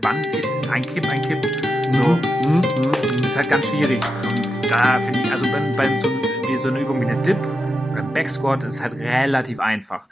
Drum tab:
HH |x-----------x-----------x-----------x-----------x-----------x---x---x---x-----------x--x--x--x--|x-----------x-----------x-----------x-----------x-----------x---x---x---x-----------x--x--x--x--|x-----------x-----------x-----------x-----------x-----------x---x---x---x-----------x--x--x--x--|------------------------------------------------------------------------------------------------|
CP |------------------------------------------------------------------------------------------------|------------------------------------------------------------------------------------------------|------------------------------------------------x-----------------------------------------------|------------------------------------------------------------------------------------------------|

HH |------------------------------------------------------------------------------------------------|------------------------------------------------------------------------------------------------|
CP |------------------------------------------------------------------------------------------------|------------------------------------------------------------------------------------------------|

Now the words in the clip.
Wann ist ein Kipp ein Kipp? So, Mhm, ist halt ganz schwierig. Und da finde ich, also beim, beim so, wie so eine Übung wie eine Dip oder ein Backsquat ist es halt relativ einfach.